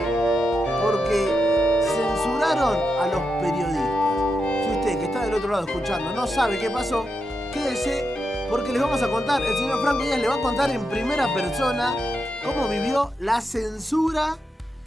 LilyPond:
<<
  \new Staff \with { instrumentName = "Violin" } { \time 3/4 \key g \minor \tempo 4 = 98 bes'4 d''4 bes'4 | g'4 bes'4 a'4 | g'4 c''8 bes'8 a'8 g'8 | \key c \minor c'''16 aes''16 bes''16 g''16 aes''16 f''16 g''16 f''16 ees''16 g''16 f''8 |
g''16 ees''16 f''8 g''8 d''8 ees''4 | ees'''8 d'''8 c'''8 bes''8 g''8 aes''16 c'''16 | bes''16 g''16 aes''8 bes''16 g''16 f''8 g''4 | }
  \new Staff \with { instrumentName = "Flute" } { \time 3/4 \key g \minor f''16 d''16 ees''16 g''16 f''16 d''16 c''8 d''4 | bes''16 g''16 a''8 g''16 ees''16 f''16 g''16 fis''16 g''16 a''16 g''16 | a''4 g''4. r8 | \key c \minor ees''2. |
b'4 d''4 c''8 bes'8 | c''4 bes'4 c''4 | d''4 bes'8 r8 c''8 bes'8 | }
  \new Staff \with { instrumentName = "Lute" } { \time 3/4 \key g \minor <bes f' d''>2. | <bes g' ees''>4 <c' g' ees''>4 <a d' d''>4 | <bes d' d''>2. | \key c \minor <ees' c''>2. |
<d' d''>2 <ees' c''>4 | <ees' bes'>2. | <f' bes'>2 <ees' bes'>4 | }
  \new Staff \with { instrumentName = "Lute" } { \clef bass \time 3/4 \key g \minor bes,4 c4 a,4 | ees4 c4 d4 | g,2~ g,8 r8 | \key c \minor c4 bes,4 aes,4 |
b,4 g,4 c4 | ees4 d4 c4 | d4 bes,8 r8 ees4 | }
  \new Staff \with { instrumentName = "Bassoon" } { \clef bass \time 3/4 \key g \minor bes,4 c4 a,4 | ees4 c4 d4 | g,2~ g,8 r8 | \key c \minor c4 bes,4 aes,4 |
b,4 g,4 c4 | ees4 d4 c4 | d4 bes,8 r8 ees4 | }
>>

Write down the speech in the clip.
Porque censuraron a los periodistas. Si usted que está del otro lado escuchando no sabe qué pasó, quédese porque les vamos a contar, el señor Franco Díaz le va a contar en primera persona cómo vivió la censura